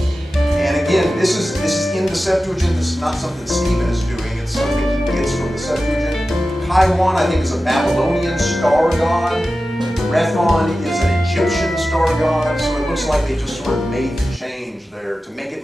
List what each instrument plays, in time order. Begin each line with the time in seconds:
0.00 upright bass D2
0.34 trombone D4, clarinet D5, kick, ride
0.50 upright bass F2, hi-hat pedal
0.85 grand piano F3 D4 E4 C5, trombone A3, clarinet A4, ride
1.03 upright bass A2, kick, ride
1.38 trombone C4, clarinet C5
1.55 upright bass G2, trombone D4, clarinet D5, kick, hi-hat pedal, ride
1.91 trombone A3, clarinet A4
2.07 upright bass F2, kick, ride
2.25 upright bass D2
2.43 upright bass C2
2.60 upright bass E2, kick, hi-hat pedal, ride
3.13 upright bass C2, kick, ride
3.49 grand piano F3 D4 E4 C5, kick
3.65 upright bass A#1, hi-hat pedal, ride
4.01 ride
4.18 upright bass A1, kick, ride
4.54 trombone D4, clarinet D5, snare, ride
4.71 upright bass G1, hi-hat pedal
5.06 grand piano F3 D4 E4 C5, trombone A3, clarinet A4, ride
5.24 upright bass F1, kick, ride
5.60 trombone C4, clarinet C5
5.76 upright bass A1, trombone D4, clarinet D5, kick, hi-hat pedal, ride
6.12 trombone A3, clarinet A4, ride
6.28 upright bass D2, grand piano F3 D4 E4 C5, kick, ride
6.65 kick
6.81 upright bass F2, hi-hat pedal, ride
7.17 grand piano F3 D4 E4 C5, ride
7.34 upright bass E2, kick
7.70 trombone D4, clarinet D5, snare, ride
7.86 upright bass C2, hi-hat pedal
8.23 trombone C4, clarinet C5, ride
8.39 upright bass G2, grand piano G3 D4 F4 A#4, kick, ride
8.75 muted upright bass stroke
8.91 upright bass F2, trombone A#3, clarinet A#4, kick, hi-hat pedal, ride
9.27 trombone A3, clarinet A4, ride
9.44 upright bass A#2, trombone A#3, clarinet A#4, kick, ride
9.80 snare
9.96 upright bass A2, grand piano G#3 D#4 F#4 B4, kick, hi-hat pedal, ride
10.33 grand piano G3 D4 F4 A#4
10.49 upright bass G2, grand piano G3 D4 F4 A#4, kick, ride
10.67 snare
10.84 trombone F4, clarinet F5, snare
11.01 upright bass F2, kick, hi-hat pedal, ride
11.37 grand piano G3 D4 F4 A#4, trombone E4, clarinet E5, ride
11.54 upright bass D2, kick, ride
12.07 upright bass A#1, trombone D4, clarinet D5, kick, hi-hat pedal, ride
12.42 trombone C4, clarinet C5, ride
12.59 upright bass G1, trombone D4, kick, ride
12.63 clarinet D5
13.12 upright bass A1, kick, hi-hat pedal, ride
13.48 muted upright bass stroke, snare, ride
13.65 upright bass A#1, grand piano G3 D4 F4 A#4, kick, ride
14.17 upright bass C2, kick, hi-hat pedal, ride